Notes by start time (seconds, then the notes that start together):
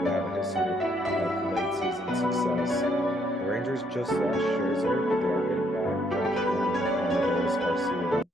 0.05 G2 G3 D4 D5
0.55 F#4 F#5
0.80 E4 E5
1.05 G2 G3 D4 E4 E5
1.56 G4 G5
1.81 F#4 F#5
2.08 B2 F#3 B3 D4 B4
2.58 D4 D5
2.70 C#4 C#5
2.83 D4 D5
4.08 D3 F#3 A3 C#4 A4
4.33 C#4 C#5
4.84 B3 B4
5.10 D3 F#3 A3 C#4 A4
5.84 G2 D3 B3
6.11 G3 G4
6.16 A4
6.25 G3 G4
6.36 B3 B4
6.74 C#4 C#5
6.85 D4 D5
7.10 C#4 C#5
7.23 B3 B4
7.36 B3 B4
7.61 B3 B4
8.11 D3 F3 A3 A4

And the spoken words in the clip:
They have a history of of late season success. The Rangers just lost Scherzer, but they are getting back Josh Jung and Adolis Garcia